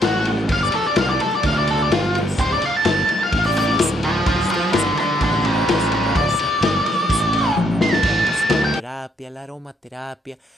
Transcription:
0.01 fingered electric bass A1, lead electric guitar F#4, snare, ride
0.25 ride
0.49 fingered electric bass G1, lead electric guitar F5, kick, ride
0.63 lead electric guitar D5
0.72 lead electric guitar A4, muted fingered electric bass stroke, ride
0.86 lead electric guitar D5
0.96 fingered electric bass C2, lead electric guitar F5, snare, ride
1.09 lead electric guitar D5, snare
1.20 lead electric guitar A4, muted fingered electric bass stroke, ride
1.35 lead electric guitar D5
1.43 fingered electric bass D2, lead electric guitar F5, kick, ride
1.58 lead electric guitar D5
1.67 lead electric guitar A4, ride
1.82 lead electric guitar D5
1.90 fingered electric bass G1, lead electric guitar F4, snare, ride
2.15 ride
2.38 fingered electric bass D1, lead electric guitar C5, kick, ride
2.53 lead electric guitar D5
2.61 muted fingered electric bass stroke, ride
2.65 lead electric guitar F5
2.76 lead electric guitar A5
2.85 fingered electric bass G1, snare, ride
2.98 snare
3.08 muted fingered electric bass stroke, ride
3.23 lead electric guitar F5
3.32 fingered electric bass A1, kick, ride
3.46 lead electric guitar D5
3.57 lead electric guitar D5, snare, ride
3.79 fingered electric bass D1, snare, ride
4.03 lead electric guitar C5 F5, ride
4.26 fingered electric bass D1, lead electric guitar C5 F5, kick, ride
4.50 lead electric guitar C5 F5, muted fingered electric bass stroke, ride
4.73 fingered electric bass G1, lead electric guitar A4 D5, snare, ride
4.97 lead electric guitar A4 D5, muted fingered electric bass stroke, ride
5.20 fingered electric bass A1, lead electric guitar A4 D5, kick, ride
5.45 lead electric guitar A4 C5, ride
5.68 fingered electric bass A1, lead electric guitar A4 C5, snare, ride
5.92 lead electric guitar A4 C5, ride
6.15 fingered electric bass D1, lead electric guitar D5, kick, ride
6.38 muted fingered electric bass stroke, ride
6.61 fingered electric bass G1, snare, ride
6.85 muted fingered electric bass stroke, ride
7.09 fingered electric bass A1, kick, ride
7.33 ride
7.55 fingered electric bass A1, high tom
7.81 lead electric guitar C6, snare
7.93 lead electric guitar A5, snare
8.03 fingered electric bass A1, kick, ride, crash
8.26 muted fingered electric bass stroke, ride
8.50 fingered electric bass D2, snare, ride
8.63 lead electric guitar G5, snare
8.74 muted fingered electric bass stroke, ride

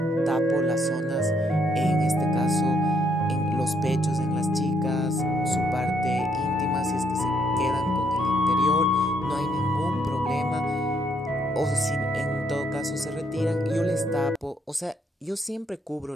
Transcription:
Already playing: harp B2 E3 B3 C#4 A4, flute B4
0.17 harp C#4, flute C#5
0.51 harp A4
0.83 harp C#4
1.17 harp G#2, flute D#5
1.50 harp D#3, flute F#5
1.82 harp F#3
2.17 harp D#4, flute G#5
2.51 harp G#4
2.83 harp D#4
3.19 harp G#2
3.53 harp D#3
3.86 harp F#3
4.18 harp D#4
4.53 harp G#4
4.85 harp D#4
5.17 harp B1, flute F#5
5.51 harp F#2
5.86 harp F#3
6.19 harp D#4, flute A5
6.54 harp A4
6.86 harp D#4
7.19 harp B1, flute B5
7.54 harp F#2
7.86 harp F#3
8.19 harp D#4, flute C#6
8.53 harp A4
8.87 harp D#4
9.21 harp C#2, flute B5
9.57 harp G#2
9.92 harp B3
10.26 harp D#4, flute F#5
10.63 harp G#4
10.94 harp D#4
11.27 harp C#2, flute E5
11.63 harp G#2
11.99 harp B3
12.31 harp D#4
12.64 harp G#4
13.00 harp D#4
13.36 harp A2, flute B4
13.70 harp E3, flute C#5
14.06 harp A3, flute B4

